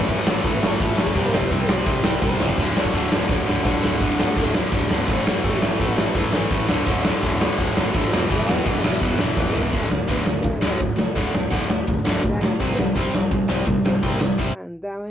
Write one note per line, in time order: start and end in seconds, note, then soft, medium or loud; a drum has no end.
0.00 kick medium
0.09 0.20 A1 medium
0.09 0.27 A2 loud
0.09 0.28 E3 loud
0.09 0.27 A3 loud
0.09 kick medium
0.09 crash medium
0.27 0.39 A1 loud
0.27 0.42 A2 medium
0.27 0.42 E3 medium
0.27 0.43 A3 medium
0.27 snare loud
0.44 0.56 A1 medium
0.44 0.61 A2 medium
0.44 0.61 E3 medium
0.44 0.62 A3 loud
0.44 kick loud
0.44 crash medium
0.62 0.74 A1 medium
0.62 0.79 A2 medium
0.62 0.79 E3 medium
0.62 0.80 A3 loud
0.62 snare loud
0.80 0.92 A1 medium
0.80 0.97 A2 loud
0.80 0.97 E3 loud
0.80 0.97 A3 loud
0.80 kick loud
0.80 crash medium
0.97 1.09 A1 loud
0.97 1.14 A2 medium
0.97 1.14 E3 loud
0.97 1.14 A3 loud
0.97 snare loud
1.07 kick medium
1.15 1.27 C2 loud
1.15 1.32 C3 medium
1.15 1.32 G3 loud
1.15 1.33 C4 loud
1.15 kick loud
1.15 crash medium
1.33 1.45 C2 medium
1.33 1.50 C3 medium
1.33 1.50 G3 loud
1.33 1.51 C4 medium
1.33 snare loud
1.42 kick medium
1.50 1.63 C2 medium
1.50 1.67 C3 loud
1.50 1.67 G3 loud
1.50 1.68 C4 loud
1.50 kick medium
1.50 crash medium
1.68 1.81 C2 loud
1.68 1.84 C3 medium
1.68 1.85 G3 loud
1.68 1.86 C4 loud
1.68 snare loud
1.85 1.98 C2 medium
1.85 2.02 C3 loud
1.85 2.03 G3 loud
1.85 2.04 C4 medium
1.85 kick loud
1.85 crash medium
2.03 2.17 C2 medium
2.03 2.21 C3 medium
2.03 2.21 G3 medium
2.03 2.22 C4 loud
2.03 snare loud
2.22 2.34 C2 medium
2.22 2.40 C3 loud
2.22 2.40 G3 loud
2.22 2.40 C4 loud
2.22 kick loud
2.22 crash medium
2.39 2.52 C#2 medium
2.39 2.57 C3 medium
2.39 2.58 G3 loud
2.39 2.58 C4 loud
2.39 snare loud
2.49 kick medium
2.58 2.70 D1 loud
2.58 2.74 D2 loud
2.58 2.75 A2 loud
2.58 2.75 D3 loud
2.58 kick loud
2.58 crash medium
2.75 2.87 D1 medium
2.75 2.92 D2 medium
2.75 2.92 A2 loud
2.75 2.93 D3 loud
2.75 snare loud
2.85 kick medium
2.93 3.06 D1 medium
2.93 3.10 D2 medium
2.93 3.10 A2 loud
2.93 3.11 D3 loud
2.93 kick medium
2.93 crash medium
3.12 3.24 D1 loud
3.12 3.26 D2 medium
3.12 3.27 A2 medium
3.12 3.28 D3 medium
3.12 snare loud
3.27 3.41 D1 medium
3.27 3.45 D2 medium
3.27 3.45 A2 loud
3.27 3.46 D3 medium
3.27 kick loud
3.27 snare medium
3.46 3.59 D1 medium
3.46 3.61 D2 medium
3.46 3.62 A2 loud
3.46 3.63 D3 medium
3.46 snare medium
3.63 3.77 D1 medium
3.63 3.81 D2 medium
3.63 3.82 A2 loud
3.63 3.83 D3 loud
3.63 kick loud
3.63 snare loud
3.82 3.95 D1 medium
3.82 3.99 D2 medium
3.82 4.00 A2 loud
3.82 4.00 D3 loud
3.82 snare loud
4.00 4.23 D1 loud
4.00 4.17 D2 medium
4.00 4.18 A2 loud
4.00 4.18 D3 loud
4.00 kick loud
4.00 ride medium
4.19 4.35 D2 medium
4.19 4.36 A2 loud
4.19 4.37 D3 medium
4.19 snare loud
4.36 4.59 D1 medium
4.36 4.52 D2 medium
4.36 4.53 A2 medium
4.36 4.53 D3 medium
4.36 kick loud
4.36 ride medium
4.53 4.70 D2 medium
4.53 4.71 A2 medium
4.53 4.71 D3 medium
4.53 snare loud
4.71 4.84 D1 medium
4.71 4.89 D2 medium
4.71 4.89 A2 medium
4.71 4.90 D3 loud
4.71 kick loud
4.71 ride medium
4.90 5.01 D1 medium
4.90 5.07 D2 medium
4.90 5.08 A2 medium
4.90 5.08 D3 loud
4.90 snare loud
5.08 5.20 A1 medium
5.08 5.24 D2 medium
5.08 5.25 A2 medium
5.08 5.25 D3 loud
5.08 kick loud
5.08 ride medium
5.25 5.37 G1 medium
5.25 5.42 D2 loud
5.25 5.42 A2 loud
5.25 5.43 D3 loud
5.25 snare loud
5.44 5.55 A1 loud
5.44 5.60 A2 loud
5.44 5.61 E3 loud
5.44 5.63 A3 loud
5.44 kick loud
5.44 ride medium
5.62 5.73 A1 medium
5.62 5.78 A2 medium
5.62 5.79 E3 loud
5.62 5.80 A3 loud
5.62 snare loud
5.79 5.91 A1 medium
5.79 5.96 A2 medium
5.79 5.96 E3 medium
5.79 5.97 A3 medium
5.79 kick loud
5.79 ride medium
5.96 6.08 A1 medium
5.96 6.14 A2 medium
5.96 6.15 E3 medium
5.96 6.15 A3 medium
5.96 snare loud
6.15 6.27 A1 medium
6.15 6.32 A2 medium
6.15 6.33 E3 loud
6.15 6.33 A3 loud
6.15 kick loud
6.15 ride medium
6.33 6.44 A1 medium
6.33 6.51 A2 medium
6.33 6.51 E3 medium
6.33 6.51 A3 loud
6.33 snare loud
6.50 6.62 A1 medium
6.50 6.68 A2 medium
6.50 6.68 E3 medium
6.50 6.69 A3 medium
6.50 kick loud
6.50 ride medium
6.68 6.80 D1 medium
6.68 6.85 D2 loud
6.68 6.85 A2 loud
6.68 6.86 D3 loud
6.68 snare loud
6.86 7.09 D1 medium
6.86 7.03 D2 loud
6.86 7.03 A2 loud
6.86 7.04 D3 loud
6.86 kick loud
6.86 crash loud
7.04 7.20 D2 medium
7.04 7.21 A2 medium
7.04 7.22 D3 loud
7.04 snare loud
7.22 7.46 D1 medium
7.22 7.39 D2 medium
7.22 7.40 A2 medium
7.22 7.40 D3 medium
7.22 kick loud
7.22 ride medium
7.40 7.56 D2 medium
7.40 7.57 A2 loud
7.40 7.57 D3 medium
7.40 snare loud
7.57 7.70 D1 medium
7.57 7.75 D2 loud
7.57 7.75 A2 loud
7.57 7.76 D3 loud
7.57 kick loud
7.57 ride medium
7.76 7.87 D1 medium
7.76 7.93 D2 medium
7.76 7.93 A2 loud
7.76 7.94 D3 loud
7.76 snare loud
7.94 8.06 A1 medium
7.94 8.11 D2 medium
7.94 8.11 A2 loud
7.94 8.12 D3 medium
7.94 kick loud
7.94 ride medium
8.12 8.24 E1 loud
8.12 8.28 E2 loud
8.12 8.28 B2 loud
8.12 8.29 E3 loud
8.12 snare loud
8.29 8.42 E1 loud
8.29 8.46 E2 loud
8.29 8.46 B2 loud
8.29 8.47 E3 loud
8.29 kick loud
8.29 ride medium
8.47 8.59 E1 medium
8.47 8.64 E2 medium
8.47 8.64 B2 loud
8.47 8.64 E3 loud
8.47 snare loud
8.65 8.77 E1 medium
8.65 8.81 E2 medium
8.65 8.82 B2 loud
8.65 8.83 E3 medium
8.65 kick loud
8.65 ride medium
8.82 8.96 E1 loud
8.82 8.99 E2 medium
8.82 9.00 B2 loud
8.82 9.01 E3 loud
8.82 snare loud
9.00 9.13 E1 medium
9.00 9.18 E2 medium
9.00 9.19 B2 loud
9.00 9.19 E3 loud
9.00 kick loud
9.00 ride medium
9.19 9.31 E1 medium
9.19 9.36 E2 medium
9.19 9.37 B2 medium
9.19 9.37 E3 medium
9.19 snare loud
9.37 9.48 E1 medium
9.37 9.53 E2 medium
9.37 9.53 B2 medium
9.37 9.54 E3 medium
9.37 kick loud
9.37 snare medium
9.54 9.66 E1 loud
9.54 9.71 E2 medium
9.54 9.72 B2 loud
9.54 9.72 E3 loud
9.54 floor tom medium
9.72 9.84 D1 medium
9.72 9.88 D2 medium
9.72 9.88 A2 medium
9.72 9.89 D3 loud
9.72 kick loud
9.72 open hi-hat medium
9.89 10.01 D1 medium
9.89 10.06 D2 medium
9.89 10.06 A2 medium
9.89 snare loud
10.08 10.19 D1 medium
10.08 10.23 D2 medium
10.08 10.24 A2 medium
10.08 10.25 D3 medium
10.08 kick loud
10.08 open hi-hat soft
10.25 10.38 D1 medium
10.25 10.42 D2 medium
10.25 10.42 A2 medium
10.25 snare loud
10.43 10.55 D1 medium
10.43 10.60 D2 medium
10.43 10.60 A2 medium
10.43 kick loud
10.43 open hi-hat medium
10.61 10.73 D1 medium
10.61 10.77 D2 medium
10.61 10.78 A2 medium
10.61 10.79 D3 loud
10.61 snare loud
10.78 10.91 D1 medium
10.78 10.95 D2 medium
10.78 10.95 A2 medium
10.78 kick loud
10.78 open hi-hat medium
10.96 11.09 A1 medium
10.96 11.13 D2 medium
10.96 11.14 A2 medium
10.96 snare loud
11.16 11.27 D1 medium
11.16 11.32 D2 medium
11.16 11.33 A2 medium
11.16 11.33 D3 medium
11.16 kick loud
11.16 open hi-hat medium
11.33 11.44 D1 medium
11.33 11.49 D2 medium
11.33 11.50 A2 medium
11.33 snare loud
11.50 11.63 D1 medium
11.50 11.68 D2 loud
11.50 11.69 A2 medium
11.50 11.69 D3 loud
11.50 kick loud
11.50 open hi-hat medium
11.69 11.81 D1 medium
11.69 11.86 D2 medium
11.69 11.86 A2 medium
11.69 snare loud
11.88 11.99 D1 medium
11.88 12.03 D2 medium
11.88 12.04 A2 medium
11.88 kick loud
11.88 open hi-hat medium
12.05 12.16 D1 medium
12.05 12.22 D2 medium
12.05 12.22 A2 medium
12.05 12.22 D3 loud
12.05 snare loud
12.23 12.45 B1 medium
12.23 12.39 D2 medium
12.23 12.40 A2 medium
12.23 kick loud
12.23 open hi-hat medium
12.41 12.58 D2 medium
12.41 12.58 A2 medium
12.41 snare loud
12.60 12.71 C2 loud
12.60 12.76 C3 medium
12.60 12.77 G3 medium
12.60 12.77 C4 loud
12.60 kick loud
12.60 open hi-hat medium
12.78 12.88 C2 medium
12.78 12.94 C3 medium
12.78 12.94 G3 medium
12.78 snare loud
12.96 13.06 C2 medium
12.96 13.12 C3 medium
12.96 13.13 G3 medium
12.96 13.13 C4 medium
12.96 kick loud
12.96 open hi-hat soft
13.14 13.24 C2 loud
13.14 13.30 C3 medium
13.14 13.30 G3 medium
13.14 snare loud
13.31 13.42 C2 medium
13.31 13.47 C3 medium
13.31 13.47 G3 medium
13.31 kick loud
13.31 open hi-hat soft
13.48 13.60 C2 medium
13.48 13.66 C3 medium
13.48 13.66 G3 loud
13.48 13.66 C4 loud
13.48 snare loud
13.67 13.78 C2 medium
13.67 13.83 C3 medium
13.67 13.83 G3 medium
13.67 kick loud
13.67 open hi-hat medium
13.84 13.95 G1 medium
13.84 14.01 C3 medium
13.84 14.01 G3 medium
13.84 snare loud
14.03 14.14 C2 loud
14.03 14.19 C3 medium
14.03 14.20 G3 medium
14.03 14.20 C4 loud
14.03 kick loud
14.03 open hi-hat medium
14.19 14.31 C2 medium
14.19 14.37 C3 medium
14.19 14.37 G3 medium
14.19 snare loud
14.38 14.50 C2 medium
14.38 14.55 C3 medium
14.38 14.55 G3 medium
14.38 14.55 C4 medium
14.38 kick medium
14.38 open hi-hat medium